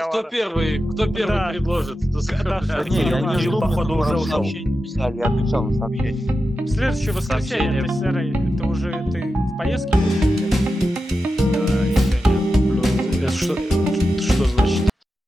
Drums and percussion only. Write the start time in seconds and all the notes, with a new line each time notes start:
9.93 kick, crash
10.09 snare
10.22 kick, hi-hat pedal, ride
10.38 ride
10.51 snare, ride
10.81 hi-hat pedal, ride
10.96 ride
11.09 ride
11.38 hi-hat pedal, ride
11.54 ride
11.67 snare, ride
11.96 kick, snare, hi-hat pedal, ride
12.12 kick, ride
12.25 kick, ride
12.54 kick, hi-hat pedal, ride
12.83 snare, ride
13.12 hi-hat pedal, ride
13.28 snare, ride
13.41 ride
13.71 hi-hat pedal, ride
13.87 ride
14.00 ride
14.29 kick, snare, hi-hat pedal, ride
14.44 kick, snare, ride
14.58 kick, ride
14.75 snare